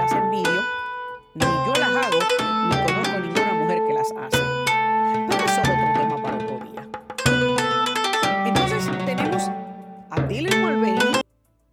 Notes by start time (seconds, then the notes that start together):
Already playing: A4
0.11 darbuka tek, frame drum
0.44 B4, darbuka tek, frame drum
1.11 darbuka ka
1.40 C4 C5, frame drum, darbuka dum
1.75 B3 B4
1.91 darbuka ka
2.03 C5, darbuka ka
2.12 B4
2.20 A4
2.30 B4
2.39 A3 A4, darbuka tek, frame drum
2.71 G3 G4, frame drum, darbuka dum
2.88 F#3 F#4
3.03 G4, darbuka tek, frame drum
3.35 A3 A4, darbuka tek, frame drum
4.02 darbuka ka
4.32 B3 B4, frame drum, darbuka dum
4.66 A3 A4
4.83 darbuka ka
4.99 darbuka ka
5.14 A3
5.31 G3 G4, darbuka tek, frame drum
5.39 F#4
5.45 G3 G4
5.63 A3 A4, darbuka dum, frame drum
5.72 A3
5.78 A3
5.86 A3
5.94 A3, darbuka tek, frame drum
6.02 A3
6.10 A3
6.17 A3
6.25 A3, frame drum
6.29 A3, darbuka tek
6.40 A3
6.48 A3
6.61 darbuka tek
6.77 darbuka ka
6.94 darbuka tek
7.10 darbuka ka
7.18 C5
7.25 B3 B4, darbuka dum, frame drum
7.33 B3
7.41 B3
7.48 B3
7.56 B3 A4
7.64 B3
7.71 B3, darbuka ka
7.86 B4
7.91 darbuka ka
7.96 A4
8.04 G4
8.13 A4
8.22 G3 G4, darbuka tek, frame drum
8.55 F#3 F#4, frame drum, darbuka dum
8.63 F#3
8.71 F#3
8.79 F#3
8.86 F#3, frame drum
8.93 F#3
9.00 F#3
9.07 F#3
9.18 G3, darbuka tek, frame drum
9.25 A3
9.32 G3
9.53 darbuka ka
10.17 frame drum, darbuka dum
10.48 A3 A4
10.66 darbuka ka
10.82 darbuka ka
10.97 B3 B4
11.13 C4 C5, darbuka tek, frame drum